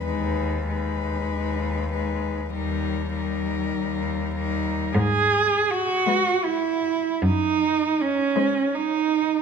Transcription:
<<
  \new Staff \with { instrumentName = "Cello" } { \time 4/4 \key gis \minor \tempo 4 = 52 b'8 b'4 b'8 ais'8 ais'4 ais'8 | r4 b'4 r4 bis'4 | }
  \new Staff \with { instrumentName = "Cello" } { \time 4/4 \key gis \minor dis'8 dis'4 dis'8 dis'8 dis'4 dis'8 | \tuplet 3/2 { gis'4 fis'8~ fis'8 e'4 dis'4 cis'8~ cis'8 dis'4 } | }
  \new Staff \with { instrumentName = "Cello" } { \clef bass \time 4/4 \key gis \minor gis8 gis4 gis8 g8 g4 g8 | r4 gis4 r4 gis4 | }
  \new Staff \with { instrumentName = "Cello" } { \clef bass \time 4/4 \key gis \minor dis,4 dis,4 dis,4 dis,4 | gis,4 r4 fis,4 r4 | }
>>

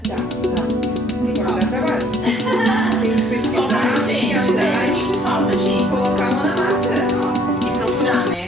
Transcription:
<<
  \new Staff \with { instrumentName = "Analog synth pad" } { \time 4/4 \key b \minor \tempo 4 = 115 << { <a b'>1~ | <a b'>1 | <g b'>1~ | <g b'>1 | } \\ { <b d' fis'>1~ | <b d' fis'>1~ | <b d' fis'>1~ | <b d' fis'>1 | } >> }
  \new Staff \with { instrumentName = "Synth arpeggio sound" } { \time 4/4 \key b \minor a16 b16 d'16 fis'16 a16 b16 d'16 fis'16 a16 b16 d'16 fis'16 a16 b16 d'16 fis'16 | a16 b16 d'16 fis'16 a16 b16 d'16 fis'16 a16 b16 d'16 fis'16 a16 b16 d'16 fis'16 | b16 d'16 fis'16 g'16 b16 d'16 fis'16 g'16 b16 d'16 fis'16 g'16 b16 d'16 fis'16 g'16 | b16 d'16 fis'16 g'16 b16 d'16 fis'16 g'16 b16 d'16 b16 b16 fis'16 d'16 b16 g'16 | }
  \new DrumStaff \with { instrumentName = "Drums" } \drummode { \time 4/4 hh16 hh16 hh16 hh16 hh16 hh16 hh16 hh16 hh8 hh16 hh16 hh8 hh16 hh16 | hh16 hh16 hh16 hh16 hh16 hh16 hh16 hh16 hh8 hh16 hh16 hh16 hh16 hh16 hh16 | hh16 hh16 hh16 hh16 hh16 hh16 hh16 hh16 hh8 hh16 hh16 hh8 hh16 hh16 | hh16 hh16 hh16 hh16 hh16 hh16 hh16 hh16 hh8 hh16 hh16 hh16 hh16 hh16 hh16 | }
>>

